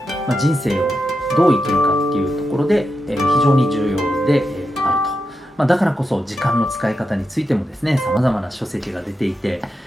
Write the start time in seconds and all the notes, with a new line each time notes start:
Already playing: C3 C5 D5 F5 A5
0.07 G3 G5
0.31 F5
0.70 C5
0.90 C5
1.09 C5
1.30 D5
1.65 D3 D5
3.17 D3 D5
3.98 C5
4.76 G4
5.17 G#4
5.29 G4
6.37 D5
7.97 C5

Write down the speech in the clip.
まあ、人生をどう生きるかっていうところで、えー、非常に重要で、えー、あると。まあ、だからこそ時間の使い方についてもですね、様々な書籍が出ていて、